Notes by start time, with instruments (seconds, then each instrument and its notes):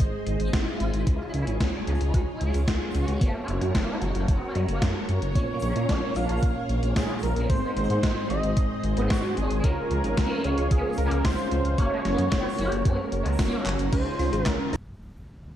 Already playing: string machine G#3 G#4 C5 D#5
0.00 detuned saw bass G#1, kick, closed hi-hat
0.27 detuned saw bass G#1, closed hi-hat
0.40 detuned saw bass G#1, closed hi-hat
0.53 detuned saw bass G#1, kick, snare, closed hi-hat
0.80 detuned saw bass G#1, closed hi-hat
0.94 detuned saw bass G#1, closed hi-hat
1.07 detuned saw bass C#2, string machine F4 G#4 C#5, kick, closed hi-hat
1.34 detuned saw bass C#2, closed hi-hat
1.47 detuned saw bass G#1, closed hi-hat
1.60 detuned saw bass C#2, kick, snare, closed hi-hat
1.87 detuned saw bass C#2, closed hi-hat
2.01 detuned saw bass C#2, closed hi-hat
2.14 detuned saw bass C#2, kick, closed hi-hat
2.41 detuned saw bass C#2, closed hi-hat
2.54 detuned saw bass C#2, closed hi-hat
2.68 detuned saw bass C#2, kick, snare, closed hi-hat
2.94 detuned saw bass C#2, closed hi-hat
3.08 detuned saw bass C#2, closed hi-hat
3.21 detuned saw bass F#1, string machine F#4 A#4, kick, closed hi-hat
3.48 detuned saw bass F#1, closed hi-hat
3.61 detuned saw bass F#2, closed hi-hat
3.75 detuned saw bass F#1, kick, snare, closed hi-hat
4.02 detuned saw bass F#1, closed hi-hat
4.15 detuned saw bass F#1, closed hi-hat
4.28 detuned saw bass F#1, kick, closed hi-hat
4.55 detuned saw bass F#2, closed hi-hat
4.69 detuned saw bass F#1, closed hi-hat
4.82 detuned saw bass F#2, kick, snare, closed hi-hat
5.09 detuned saw bass F#2, closed hi-hat
5.22 detuned saw bass F#1, closed hi-hat
5.35 detuned saw bass A#1, analog polysynth A#2 A#3 C#4 F4 C#5, string machine A#3 F5, analog synth lead C#5, kick, closed hi-hat
5.62 detuned saw bass A#1, analog synth lead C#5, closed hi-hat
5.76 detuned saw bass A#2, closed hi-hat
5.89 detuned saw bass A#1, kick, snare, closed hi-hat
6.16 detuned saw bass A#1, analog polysynth A#2 A#3 C#4 F4 C#5, analog synth lead F5, closed hi-hat
6.29 detuned saw bass A#1, closed hi-hat
6.43 detuned saw bass A#1, kick, closed hi-hat
6.69 detuned saw bass A#1, closed hi-hat
6.83 detuned saw bass A#1, closed hi-hat
6.96 detuned saw bass A#1, analog synth lead G#4, kick, snare, closed hi-hat
7.23 detuned saw bass A#1, analog synth lead A#4, closed hi-hat
7.36 detuned saw bass A#1, closed hi-hat
7.50 detuned saw bass G#1, analog polysynth G#2 G#3 C4 D#4 C5, string machine G#3 G#4 C5 D#5, analog synth lead C5, kick, closed hi-hat
7.77 detuned saw bass G#1, analog synth lead C5, closed hi-hat
7.90 detuned saw bass G#2, closed hi-hat
8.03 detuned saw bass G#1, kick, snare, closed hi-hat
8.30 detuned saw bass G#1, analog polysynth G#2 G#3 C4 D#4 C5, analog synth lead D#5, closed hi-hat
8.43 detuned saw bass G#1, closed hi-hat
8.57 detuned saw bass G#1, kick, closed hi-hat
8.84 detuned saw bass G#1, closed hi-hat
8.97 detuned saw bass G#1, closed hi-hat
9.10 detuned saw bass G#1, analog synth lead F#4, kick, snare, closed hi-hat
9.37 detuned saw bass G#1, analog synth lead G#4, closed hi-hat
9.51 detuned saw bass G#1, closed hi-hat
9.64 detuned saw bass C#2, analog polysynth C#3 G#3 C#4 F4 C#5, string machine C#4 F4, analog synth lead A#4, kick, closed hi-hat
9.91 detuned saw bass C#2, analog synth lead A#4, closed hi-hat
10.04 detuned saw bass G#1, closed hi-hat
10.17 detuned saw bass C#2, kick, snare, closed hi-hat
10.44 detuned saw bass C#2, analog polysynth C#3 G#3 C#4 F4 F5, analog synth lead C#5, closed hi-hat
10.58 detuned saw bass C#2, closed hi-hat
10.71 detuned saw bass C#2, analog synth lead G#4, kick, closed hi-hat
10.98 detuned saw bass C#2, analog synth lead A#4, closed hi-hat
11.11 detuned saw bass C#2, closed hi-hat
11.25 detuned saw bass C#2, analog synth lead C5, kick, snare, closed hi-hat
11.51 detuned saw bass C#2, closed hi-hat
11.65 detuned saw bass C#2, closed hi-hat
11.78 detuned saw bass F#1, analog polysynth A#3 C#4 F#4 C#5, string machine F#4 A#4, analog synth lead C#5, kick, closed hi-hat
12.05 detuned saw bass F#1, snare, closed hi-hat
12.18 detuned saw bass F#2, closed hi-hat
12.32 detuned saw bass F#1, kick, snare, closed hi-hat
12.58 detuned saw bass F#1, analog polysynth A#3 C#4 F#4 C#5, closed hi-hat
12.72 detuned saw bass F#1, closed hi-hat
12.85 detuned saw bass F#2, kick, closed hi-hat
13.12 detuned saw bass F#1, closed hi-hat
13.26 detuned saw bass C#2, closed hi-hat
13.39 detuned saw bass F#1, analog polysynth A#3 C#4 F#4 C#5, kick, snare, closed hi-hat
13.66 detuned saw bass F#1, clap, closed hi-hat
13.79 detuned saw bass F#1, closed hi-hat
13.92 detuned saw bass C#2, analog polysynth C#3 G#3 C#4 D#4 F4, synth arpeggio sound C#4, string machine C#4 G#4 D#5 F5, analog synth lead C5, kick, closed hi-hat, crash
14.06 synth arpeggio sound D#4
14.19 detuned saw bass C#2, synth arpeggio sound F4, open hi-hat
14.33 detuned saw bass G#1, synth arpeggio sound G#4, closed hi-hat
14.46 detuned saw bass C#2, analog synth lead A#4, synth arpeggio sound C#5, kick, snare, clap, closed hi-hat
14.59 synth arpeggio sound C#4
14.73 detuned saw bass C#2, analog polysynth C#3 G#3 D#4 F4 C#5, synth arpeggio sound D#4, analog synth lead A#4